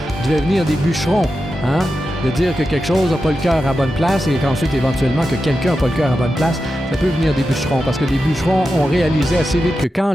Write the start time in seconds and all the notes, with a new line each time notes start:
Already playing: D4 F4
0.08 G1 G2 D3 F3 G3 B3 G4 G5, kick, open hi-hat
0.37 G1 F3, kick
0.54 snare
0.66 G1 D4, snare, open hi-hat
0.94 G1 G2 D3 F3 G3 B3 G4 G5
1.23 G1 B3 F5, kick, open hi-hat
1.51 G1 D4 E5
1.78 G1 B3 D5, snare, open hi-hat
2.06 G1 D3 F3 G3 B3 G4
2.10 G2
2.36 G1 G2 D3 F3 G3 B3 G4 F5, kick, open hi-hat
2.65 G1 F3, kick
2.92 G1 D4 G5, snare, open hi-hat
3.21 G1 G2 D3 F3 G3 B3 G4
3.37 snare
3.51 G1 B3 E5, kick, open hi-hat
3.79 G1 D4 D5
4.07 G1 B3 D5, snare, open hi-hat
4.35 G1 D3 F3 G3 B3 G4
4.39 G2
4.64 C2 C3 E3 G3 C4 G4 E5, kick, open hi-hat
4.93 C2 G3, kick
5.21 C2 E4 E5, snare, open hi-hat
5.50 C2 C3 E3 G3 C4 G4
5.66 snare
5.78 C2 D5, kick, open hi-hat
6.07 C2 E4
6.36 C2 E5, snare, open hi-hat
6.64 C2 C3 E3 G3 C4 G4
6.92 D2 D3 F3 A3 D4 F4 D5, kick, open hi-hat
7.22 D2 F3 C5, kick
7.37 snare
7.50 D2 D4 B4, snare, open hi-hat
7.78 B1 D3 F3 A3 D4 F4 A4
8.06 C2 C3 E3 G3 C4 E4 G4, kick, open hi-hat
8.37 C2 E4
8.65 C2, snare, open hi-hat
8.93 F#1 C3 E3 G3 B3 C4 E4
9.20 G1 G2 D3 F3 G3 B3 G4 B4, kick, crash
9.24 F4 G5 D6
9.51 D2, kick
9.78 G1 D4, snare, crash